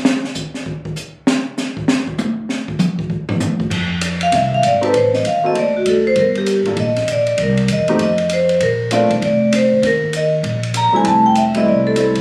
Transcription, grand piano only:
X:1
M:4/4
L:1/8
Q:"Swing" 1/4=196
K:F
V:1 name="Grand piano"
z8 | z8 | z8 | z6 z [C_EGA] |
z3 [B,C_GA] z4 | z3 [B,DFA] z4 | z3 [A,C_EG] z4 | z2 [A,CDF] z4 z |
z6 z [G,A,CE]- | [G,A,CE]2 z [G,A,CE]3 [G,A,CE] z |]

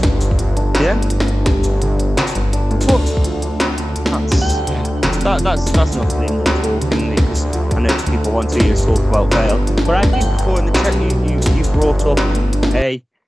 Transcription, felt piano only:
X:1
M:4/4
L:1/8
Q:"Swing 16ths" 1/4=168
K:Gmix
V:1 name="Felt piano" clef=bass
D, z F, D z A,3 | G,2 D,2 D, z D D,, | D, z F, D z A,3 | G,2 D,2 D, z F, D |
z A,3 G,2 D,2 | D, z F, D z A, z2 | G,2 B,,2 D, z F, D | z A,3 G,2 B,,2 |
D, z F, D z A,3 |]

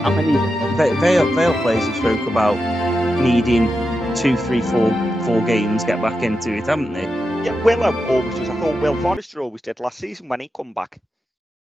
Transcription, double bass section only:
X:1
M:4/4
L:1/8
Q:1/4=105
K:Cmix
V:1 name="Double bass section" clef=bass
G,, G,, G,, G,, E,, E,, E,, E,, | F,,4 D,,2 C,,2 | F,,6- F,, z | F,,2 E,,2 C,,2 D,,2 |]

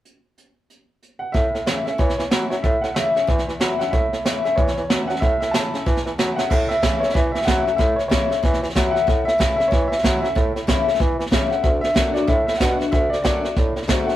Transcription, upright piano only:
X:1
M:4/4
L:1/8
Q:"Swing" 1/4=187
K:A
V:1 name="Upright piano"
z6 z f | e3 e c3 c | e f e4- e f | e3 e c3 f |
e e a4- a f | e e2 c e e f2 | e c c4- c f- | f e2 e c e2 e- |
e3 z4 f | e e2 d e e f2 | e d d4- d f |]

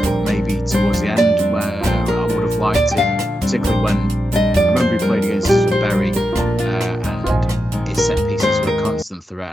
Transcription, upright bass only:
X:1
M:4/4
L:1/8
Q:1/4=133
K:Bb
V:1 name="Upright bass" clef=bass
B,,,4 F,,4 | B,,,4 D,,4 | B,,,4 F,,4 | B,,,4 B,,,4 |
B,,,4 E,,4 |]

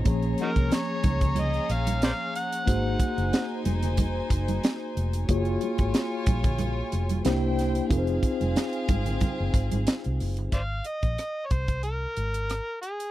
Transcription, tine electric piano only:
X:1
M:4/4
L:1/8
Q:"Swing 16ths" 1/4=92
K:Abmix
V:1 name="Tine electric piano"
[F,B,DAd]8 | [B,EGAc]8 | [B,FGAd]6 [B,=D=E=Gc]2 | [CEFABc]8 |
z8 |]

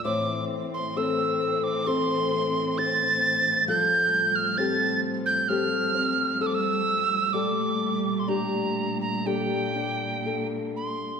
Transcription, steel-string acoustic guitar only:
X:1
M:4/4
L:1/8
Q:1/4=65
K:Gdor
V:1 name="Steel-string acoustic guitar"
[A,,c]2 [CAc]2 [CAc]2 c2 | [F,A]2 [CGA]2 [CGA] C A2 | [G,A]2 [DG]2 [DGA] D A2 |]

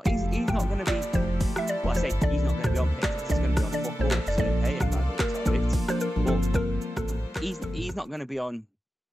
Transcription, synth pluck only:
X:1
M:4/4
L:1/16
Q:"Swing 16ths" 1/4=111
K:F
V:1 name="Synth pluck"
f2 z g2 z d2 c z2 e d z c z | d2 z c2 z d2 d z2 d z c z d | d2 z f2 z B2 A z2 c B z A z | B2 z A2 z B2 A3 z4 z |]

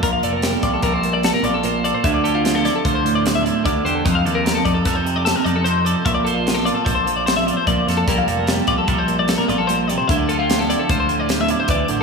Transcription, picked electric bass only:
X:1
M:5/4
L:1/8
Q:1/4=149
K:Gdor
V:1 name="Picked electric bass" clef=bass
B,,, F,,,2 B,,, B,,,3 B,,,3 | D,,4 D,,4 D,, E,, | F,, _E,,2 F,, F,,3 F,,3 | B,,,4 B,,,4 B,,, F,, |
B,,, F,,,2 B,,, B,,,3 B,,,3 | D,,4 D,,4 D,, A,,, |]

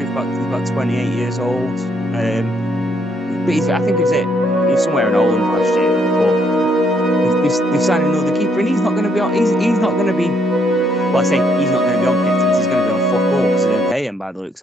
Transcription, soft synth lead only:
X:1
M:4/4
L:1/16
Q:1/4=69
K:B
V:1 name="Soft synth lead"
z16 | B4 c3 B A8 | B8 z2 A4 z2 | B3 c d3 c d3 c B4 |]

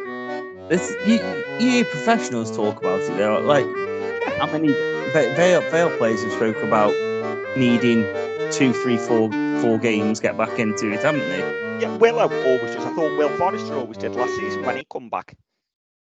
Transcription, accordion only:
X:1
M:2/4
L:1/16
Q:1/4=130
K:none
V:1 name="Accordion"
z2 [B,D^F] z3 [B,DF] z | z2 [^A,^C^F] z3 [A,CF] z | z2 [B,D^F] z3 [A,^CE] z | z2 [A,D^F] z3 [A,DF] z |
z2 [_B,DG] z3 [B,D_B] z | z2 [_B,_EG] z3 [B,EG] z | z2 [C_EG] z3 [CEG] z | z2 [A,D^F] z3 [A,DF] z |
z2 [_B,DG] z3 [B,DG] z | z2 [_B,_EG] z3 [B,EG] z | z2 [A,D^F] z3 [A,DF] z | z2 [_B,DG] z3 [B,DG] z |
z2 [A,D^F] z3 [A,DF] z | z2 [_B,_EG] z3 [B,EG] z | z2 [A,D^F] z3 [A,DF] z | z2 [_B,DG] z3 [B,DG] z |]
V:2 name="Accordion" clef=bass
B,,4 ^F,,4 | ^F,,4 ^C,4 | B,,4 A,,4 | D,4 A,,4 |
G,,4 G,,4 | _E,4 _B,,4 | C,4 G,,4 | D,4 A,,4 |
G,,4 G,,4 | _E,4 _B,,4 | D,4 A,,4 | G,,4 G,,4 |
D,4 A,,4 | _E,4 _B,,4 | D,4 A,,4 | G,,4 G,,4 |]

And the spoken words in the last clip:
this you you you hear professionals talk about it. They're like, Yeah. how many Va- Vale Vale players have spoke about needing two, three, four, four games get back into it, haven't they? Yeah, Willow always does. I thought Will Forrester always did last season when he come back.